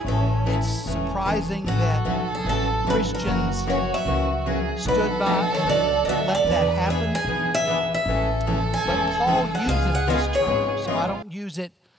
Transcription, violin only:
X:1
M:4/4
L:1/8
Q:"Swing" 1/4=150
K:A
V:1 name="Violin"
C2 E2 C3 z | A8 | F6 G2 | A8 |
B2 G4- G z | A8 | G6 ^E2 |]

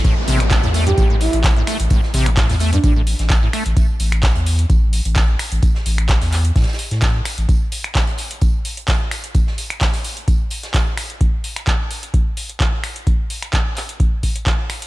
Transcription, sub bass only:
X:1
M:4/4
L:1/16
Q:"Swing 16ths" 1/4=129
K:Am
V:1 name="Sub bass" clef=bass
z2 A,,,3 E,,3 A,,,3 A,,,3 z A,,, | z2 A,,,3 E,,3 A,,,3 A,,,3 z A,,, | z2 A,,,3 E,,3 A,,,3 A,,,3 z A,,, | z2 A,,,3 E,,3 A,, z2 A,,3 z A,,, |
z16 | z16 | z16 | z16 |]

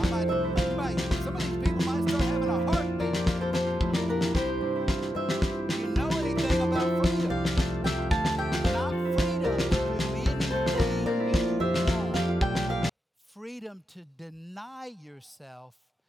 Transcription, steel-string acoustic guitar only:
X:1
M:4/4
L:1/16
Q:1/4=112
K:F
V:1 name="Steel-string acoustic guitar"
[df]2 [ce]2 [cf]8 z4 | z4 [df]2 [Bd]3 [Ac] [Ac]3 [Bd] [GB]2 | [Gc]6 [ce]8 [Bd]2 | [Ac]2 [ce]4 [df]4 [eg]2 [fa]2 [eg]2 |
[cf]6 [Bd]2 [Ac]4 z2 [Ac]2 | [FB]2 [Bd]4 [ce]4 [df]2 [dg]2 [df]2 |]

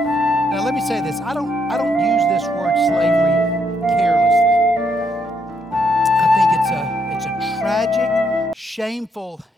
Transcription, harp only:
X:1
M:3/4
L:1/16
Q:1/4=63
K:Cmix
V:1 name="Harp"
[C,,CDF] D F D B, D F D B, C B, D | B,,, E A E B, E A E B, C B, E | C,, E G E B, E G E B, C B, E |]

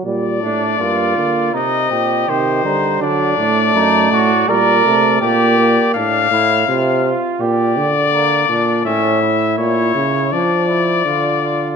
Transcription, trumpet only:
X:1
M:4/4
L:1/8
Q:1/4=82
K:Gm
V:1 name="Trumpet"
d4 e2 c2 | d4 d2 d2 | f3 z d4 | =e2 ^c2 d4 |]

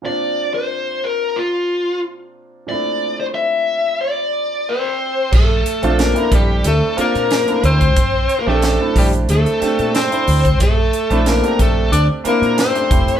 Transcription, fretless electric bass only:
X:1
M:4/4
L:1/16
Q:1/4=91
K:Bblyd
V:1 name="Fretless electric bass" clef=bass
z16 | z16 | B,,,2 z B,,,2 z B,,,2 D,, z2 B,,2 z D,,2 | B,,,2 z B,,,2 z B,,,2 D,, z2 B,,2 z D,,2 |
B,,,2 z B,,,2 z B,,,2 D,, z2 B,,2 z F,,, z |]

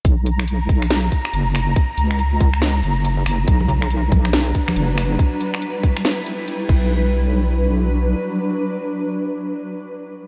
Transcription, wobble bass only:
X:1
M:4/4
L:1/8
Q:"Swing 16ths" 1/4=140
K:Bm
V:1 name="Wobble bass" clef=bass
B,,,3 B,,,2 z F,,,2 | z C,,4 F,,,2 F,,, | B,,,3 B,,,2 z F,,,2 | z6 z B,,,- |
B,,,6 z2 | z8 |]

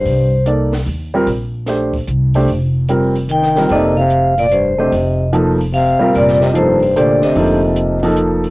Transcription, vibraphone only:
X:1
M:3/4
L:1/8
Q:"Swing" 1/4=148
K:Fmix
V:1 name="Vibraphone"
c2 z4 | z6 | z4 g2 | e f2 d c e- |
e2 z2 f2 | d e c2 d e- | e4 z2 |]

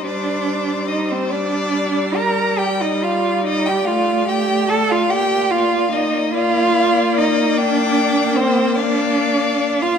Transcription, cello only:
X:1
M:12/8
L:1/16
Q:3/8=48
K:Gm
V:1 name="Cello"
D4 E C D4 B2 G E F2 E G F2 G2 A F | G2 F2 E2 F4 E2 D4 C2 D4- D F |]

